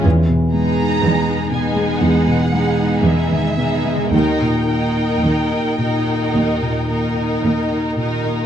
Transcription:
X:1
M:4/4
L:1/16
Q:1/4=55
K:Ebmix
V:1 name="Violin section"
z2 b4 ^g2 _g4 =e4 | g12- g2 z2 |]
V:2 name="Violin section"
z2 [^D^G]4 [DG]4 [DG]4 [DG]2 | [EB]2 [EB]4 [EB]4 [EB]4 [EB]2 |]
V:3 name="Harp"
[=E,=B,^G]16 | [E,EB]16 |]
V:4 name="Viola section"
z2 [^G,=B,]4 [G,B,]4 [G,B,]4 [G,B,]2 | [E,E]2 [E,E]4 [E,E]4 [E,E]4 [E,E]2 |]
V:5 name="Felt piano" clef=bass
=E,, =B,, ^G, ^D =B D B,, G, E,, B,, G, D B ^D, B,, G, | E,, B,, B, E e E B,, B, E,, B,, B, E e E B,, B, |]
V:6 name="Cello section" clef=bass
=E,,4 E,,4 E,,4 E,,4 | E,,4 E,,4 E,,4 E,,4 |]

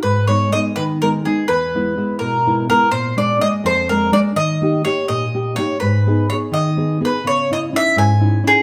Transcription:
X:1
M:6/8
L:1/8
Q:3/8=83
K:G#m
V:1 name="Mandolin"
B c d B A G | B3 A2 A | ^B =d ^d B A =d | d2 c d2 c |
B2 c d2 B | c d e g2 G |]
V:2 name="Nylon-string guitar"
G,, [G,B,D] [G,B,D] D, [G,B,D] [G,B,D] | E,, [G,B,E] [G,B,E] B,, [G,B,E] [G,B,E] | A,, [G,A,=D] [G,A,D] ^E,, [G,A,D] [G,A,D] | D, [A,D=G] [A,DG] A,, [A,DG] [A,DG] |
G,, [B,DG] [B,DG] D, [B,DG] [B,DG] | C, [CDE] [CDE] G,, [CDE] [CDE] |]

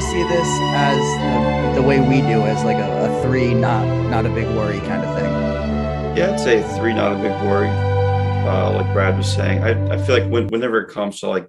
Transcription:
X:1
M:4/4
L:1/16
Q:1/4=73
K:G
V:1 name="Violin section"
b6 a2 f6 B2 | c6 d2 e6 f2 | g12 z4 |]
V:2 name="Viola section"
F4 A2 c2 B2 A2 B2 A2 | G2 E2 A2 G2 B4 A4 | B12- B2 z2 |]
V:3 name="Violin section"
[FA]2 [DF]2 [FA]2 [DF]2 [FA]2 [DF]2 [FA]2 [DF]2 | [Ec]2 [Ge]2 [Ec]2 [Ge]2 [DB]2 [Gd]2 [Fc]2 [Ad]2 | [DB]2 [Gd]2 B,6 C2 D4 |]
V:4 name="Cello section" clef=bass
D,,16 | E,,8 D,,8 | G,,12- G,,3 z |]
V:5 name="Double bass section" clef=bass
D,,16 | E,,,8 D,,8 | G,,,12- G,,,3 z |]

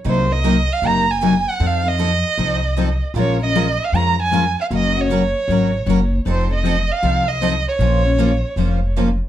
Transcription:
X:1
M:4/4
L:1/16
Q:"Swing" 1/4=155
K:Bbm
V:1 name="Violin"
c2 e4 f2 b2 a4 g2 | f2 e12 z2 | d2 e4 f2 b2 a4 f2 | e2 d12 z2 |
c2 e4 f4 e4 d2- | d12 z4 |]
V:2 name="Steel-string acoustic guitar"
[C,G,B,EB]2 [B,EB]2 [C,G,B,EB] z3 [C,G,B,EB]2 z2 [C,G,B,EB] z3 | [F,CE=A]2 [CEA]2 [F,CEA] z3 [F,CEA]2 z2 [F,CEA] z3 | [F,A,DFB]2 [DFB]2 [F,A,DFB] z3 [F,A,DFB]2 z2 [F,A,DFB] z3 | [D,G,B,DG]2 [B,DG]2 [D,G,B,DG] z3 [D,G,B,DG]2 z2 [D,G,B,DG] z3 |
[F,CE=A]2 [CEA]2 [F,CEA] z3 [F,CEA]2 z2 [F,CEA] z3 | [F,B,DFc]2 [DFc]2 [F,B,DFc] z3 [F,B,DFc]2 z2 [F,B,DFc] z3 |]
V:3 name="Steel-string acoustic guitar"
[C,G,B,EB]2 z2 [C,G,B,EB] z3 [C,G,B,EB]2 z2 [C,G,B,EB] z3 | [F,CE=A]2 z2 [F,CEA] z3 [F,CEA]2 z2 [F,CEA] z3 | [F,A,DFB]2 z2 [F,A,DFB] z3 [F,A,DFB]2 z2 [F,A,DFB] z3 | [G,DGB]2 z2 [G,DGB] z3 [G,DGB]2 z2 [G,DGB] z3 |
[F,CE=A]2 z2 [F,CEA] z3 [F,CEA]2 z2 [F,CEA] z3 | [F,B,DFc]2 z2 [F,B,DFc] z3 [F,B,DFc]2 z2 [F,B,DFc] z3 |]
V:4 name="Upright bass" clef=bass
C,,8 G,,,8 | F,,8 C,,8 | B,,,8 F,,8 | G,,,8 A,,,4 G,,,4 |
F,,,8 C,,8 | B,,,8 F,,,8 |]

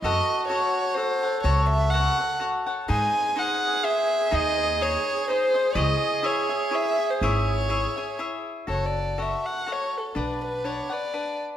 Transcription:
X:1
M:3/4
L:1/16
Q:"Swing" 1/4=124
K:C#m
V:1 name="Violin"
d4 c4 ^B4 | c2 e2 f4 z4 | g4 f4 e4 | d4 c4 ^B4 |
d4 c4 e3 ^B | c8 z4 | [K:F#m] c d3 e2 f2 c2 A2 | B2 B2 c2 d4 z2 |]
V:2 name="Cavaquinho"
[FAcf]4 [FAcf]4 [FAcf]2 [Acf]2 | [FAcf]4 [FAcf]2 [Acf]2 [FAcf]2 [Acf]2 | [DG^Bd]4 [DGBd]4 [GB]4 | [DG^Bd]4 [DGd]4 [DGBd]2 [GBd]2 |
[EGc]4 [EGce]2 [Gce]2 [EGce]2 [Gce]2 | [EGce]4 [EGce]2 [Gce]2 [EGce]4 | [K:F#m] [FAf]4 [FAcf]4 [FAcf]4 | [DBdf]4 [DBdf]2 [Bdf]2 [DBdf]4 |]
V:3 name="Trumpet"
F8 A4- | A8- A2 z2 | G12- | G12 |
G12- | G8- G2 z2 | [K:F#m] z12 | z12 |]
V:4 name="Upright bass" clef=bass
F,,2 z8 z2 | C,,8 z4 | G,,2 z8 z2 | D,,8 z4 |
C,,2 z8 z2 | G,,,8 z4 | [K:F#m] F,,,8 z4 | B,,,8 z4 |]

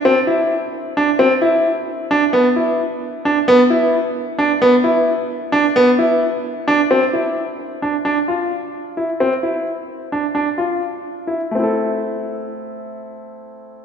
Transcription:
X:1
M:5/8
L:1/8
Q:1/4=131
K:C
V:1 name="Grand piano"
C E2 z D | C E2 z D | B, E2 z D | B, E2 z D |
B, E2 z D | B, E2 z D | C E2 z D | D F2 z E |
C E2 z D | D F2 z E | [A,CEA]4- [A,CEA]- | [A,CEA]4- [A,CEA] |]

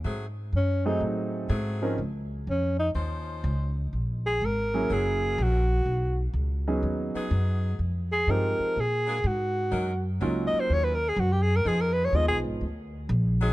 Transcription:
X:1
M:4/4
L:1/16
Q:"Swing" 1/4=124
K:Ebm
V:1 name="Alto saxophone"
z4 D2 E2 z8 | z4 D2 E2 z8 | z2 A2 B4 A4 G4- | G2 z12 z2 |
z2 A2 B4 A4 ^F4- | ^F2 z4 e =c d _c B A G =G A B | A B c d e A z8 z2 |]
V:2 name="Grand piano"
z6 [G,=A,=CE_A]6 z2 [F,CDEB]2 | z16 | z6 [G,B,D_FA]6 z4 | z6 [^F,=B,D^D^G]6 z4 |
z4 [F,A,=CE=G]4 z8 | z4 [G,B,DEF]6 z6 | z4 [F,A,CEF]4 z8 |]
V:3 name="Saxophone section"
[G,=A,=C_A]2 z8 z2 [G,=A,C_A]4 | z8 [F,DE=c]6 z2 | z8 [G,D_FB]6 z2 | z8 z2 [^F,=B,^D^G]6 |
z8 z2 [^F,B,=DA]2 z4 | [G,DEB]2 z2 [G,DEB]6 z6 | [F,CEA]6 z8 [G,DEA]2 |]
V:4 name="Upright bass" clef=bass
A,,4 G,,4 =A,,4 _A,,4 | D,,4 F,,4 E,,4 D,,4 | B,,,4 A,,,4 G,,,4 B,,,4 | =B,,,4 D,,4 ^D,,2 z2 ^F,,4 |
F,,4 =G,,2 z2 B,,4 A,,4 | G,,4 D,,2 z2 E,,4 G,,4 | F,,4 (3E,,2 C,,2 A,,,2 =D,,4 B,,,4 |]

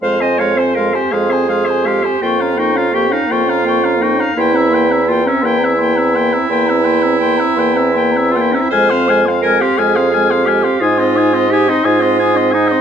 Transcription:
X:1
M:12/8
L:1/16
Q:3/8=56
K:Fm
V:1 name="Flute"
c' a c' a c' a c' a c' a c' a d' b d' b d' b d' b d' b d' b | c' b c' b c' b c' b c' b c' b c' b c' b c' b c' b c' b c' b | f' c' f' c' f' c' f' c' f' c' f' c' e' c' e' c' e' c' e' c' e' c' e' c' |]
V:2 name="Oboe"
f c f c f c f c f c f c g f g f g f g f g f g f | g =e g e g e g e g e g e g e g e g e g e g e g e | a f a f a f a f a f a f a e a e a e a e a e a e |]
V:3 name="Clarinet"
c e d c B G A4 G2 F2 E F G E F4 E2 | =E4 F D E16 F/2 E/2 D/2 E/2 | c4 B G A4 G2 F4 G E F4 E2 |]
V:4 name="French horn"
A, C A, C A, C A, C A, C A, C B, D B, D B, D B, D B, D B, D | B, C B, C B, C B, C B, C B, C B, C B, C B, C B, C B, C B, C | A, C A, C A, C A, C A, C A, C E C E C E C E C E C E C |]
V:5 name="Bassoon" clef=bass
F,,6 F,,6 F,,6 F,,6 | =E,,6 E,,6 E,,6 E,,6 | F,,6 F,,6 A,,6 A,,6 |]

